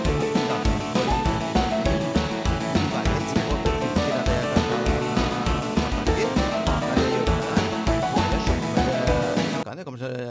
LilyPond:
<<
  \new Staff \with { instrumentName = "Honky-tonk piano" } { \time 4/4 \key d \major \tempo 4 = 200 r1 | r1 | r1 | r1 |
r1 | <dis'' fis'' a''>8 <dis'' fis'' a''>8 <dis'' fis'' b''>8 <dis'' fis'' a''>8 <dis'' fis'' b''>8 <dis'' fis'' b''>8 <dis'' fis'' a''>8 <dis'' fis'' a''>8 | <cis'' e'' a''>8 <cis'' e'' a''>8 <cis'' e'' g''>8 <cis'' e'' a''>8 <cis'' e'' a''>8 <cis'' e'' b''>8 <cis'' e'' fis''>8 <cis'' e'' a''>8 | <b' e'' gis''>8 <b' e'' gis''>8 <b' e'' gis''>8 <b' e'' gis''>8 <b' e'' gis''>8 <b' e'' fis''>8 <b' e'' gis''>8 <b' e'' gis''>8 | }
  \new Staff \with { instrumentName = "Upright piano" } { \time 4/4 \key d \major a'8 <gis' a'>4 r2 <gis'' a''>8~ | <gis'' a''>4 fis''8 e''8 cis''2~ | cis''4 r2. | a'8 c''8 d''8 <dis'' e''>4 d''8 a'8 <a fis'>8~ |
<a fis'>4. r2 r8 | a'8 bis'8 d''8 <dis'' e''>4 d''8 a'8 a'8~ | a'4. r8 e''8 fis''8 <gis'' a''>4 | r4 fis''8 e''8 <d' b'>2 | }
  \new Staff \with { instrumentName = "Steel-string acoustic guitar" } { \time 4/4 \key d \major <d a d' fis'>8 <a d' fis'>8 <d a d' fis'>8 <a d' fis'>8 <d a d' fis'>8 <a d' fis'>8 <d a d' fis'>8 <a d' fis'>8 | <a, e a cis' e'>8 <a cis' e'>8 <a, e a cis' e'>8 <a cis' e'>8 <e a cis' e'>8 <a cis' e'>8 <a, e a cis' e'>8 <a cis' e'>8 | <a, e a cis' e'>8 <a cis' e'>8 <a, e a cis' e'>8 <a cis' e'>8 <e a cis' e'>8 <a cis' e'>8 <a, e a cis' e'>8 <a cis' e'>8 | <d a d' fis'>8 <a d' fis'>8 <d a d' fis'>8 <a d' fis'>8 <d a d' fis'>8 <a d' fis'>8 <d a d' fis'>8 <a d' fis'>8 |
<d a d' fis'>8 <a d' fis'>8 <d a d' fis'>8 <a d' fis'>8 <d a d' fis'>8 <a d' fis'>8 <d a d' fis'>8 <a d' fis'>8 | <dis a bis fis'>8 <a bis fis'>8 <dis a bis fis'>8 <a bis fis'>8 <dis a bis fis'>8 <a bis fis'>8 <dis a bis fis'>8 <a bis fis'>8 | <a, e a cis' e'>8 <a cis' e'>8 <a, e a cis' e'>8 <a cis' e'>8 <e a cis' e'>8 <a cis' e'>8 <a, e a cis' e'>8 <a cis' e'>8 | <e, b, e gis b e'>8 <e gis b e'>8 <e, b, e gis b e'>8 <e gis b e'>8 <e gis b e'>8 <e gis b e'>8 <e, b, e gis b e'>8 <e gis b e'>8 | }
  \new Staff \with { instrumentName = "Clean electric guitar" } { \clef bass \time 4/4 \key d \major <d a>8 <d a>8 <d b>8 <d b>8 <d a>8 <d a>8 <d b>8 <d b>8 | <a, e>8 <a, e>8 <a, fis>8 <a, fis>8 <a, e>8 <a, e>8 <a, fis>8 <a, fis>8 | <a, e>8 <a, e>8 <a, fis>8 <a, fis>8 <a, e>8 <a, e>8 <a, fis>8 <a, fis>8 | <d a>8 <d a>8 <d b>8 <d b>8 <d a>8 <d a>8 <d b>8 <d b>8 |
<d a>8 <d a>8 <d b>8 <d b>8 <d a>8 <d a>8 <d b>8 <d b>8 | <dis bes>8 <dis bes>8 <dis bis>8 <dis bis>8 <dis bes>8 <dis bes>8 <dis bis>8 <dis bis>8 | <a, e>8 <a, e>8 <a, fis>8 <a, fis>8 <a, e>8 <a, e>8 <a, fis>8 <a, fis>8 | <e, b,>8 <e, b,>8 <e, cis>8 <e, cis>8 <e, b,>8 <e, b,>8 <e, cis>8 <e, cis>8 | }
  \new Staff \with { instrumentName = "Upright bass" } { \clef bass \time 4/4 \key d \major d,8 r8 a,,8 r8 fis,,8 r8 g,,8 r8 | a,,8 r8 b,,8 r8 cis,8 r8 d,8 r8 | e,8 r8 fis,8 r8 g,8 r8 a,8 r8 | d,8 r8 e,8 r8 fis,8 r8 e,8 r8 |
d,8 r8 a,,8 r8 cis,8 r8 d,8 r8 | dis,8 r8 bis,,8 r8 d,8 r8 dis,8 r8 | e,8 r8 g,8 r8 a,8 r8 fis,8 r8 | e,8 r8 cis,8 r8 d,8 r8 e,8 r8 | }
  \new DrumStaff \with { instrumentName = "Drums" } \drummode { \time 4/4 <hh bd>8 hh8 <hh sn>8 hh8 <hh bd>8 hh8 <hh sn>8 <hh bd>8 | <hh bd>8 hh8 <hh sn>8 hh8 <hh bd>8 hh8 <hh sn>8 hh8 | <hh bd>8 hh8 <hh sn>8 hh8 <hh bd>8 hh8 <hh sn>8 <hh bd>8 | <hh bd>8 hh8 <hh sn>8 hh8 <hh bd>8 hh8 <hh sn>8 hh8 |
<hh bd>8 hh8 <hh sn>8 hh8 <hh bd>8 hh8 <hh sn>8 <hh bd>8 | <hh bd>8 hh8 <hh sn>8 hh8 <hh bd>8 hh8 <hh sn>8 hh8 | <hh bd>8 hh8 <hh sn>8 hh8 <hh bd>8 hh8 <hh sn>8 <hh bd>8 | <hh bd>8 hh8 <hh sn>8 hh8 <hh bd>8 hh8 <hh sn>8 hh8 | }
>>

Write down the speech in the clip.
de dataene, fordi de vil de vil være helt sikre på hvilke data jeg kan ta, ta, tak i, hva kan jeg gjøre med den, for ellers så, kommer det, så kan det komme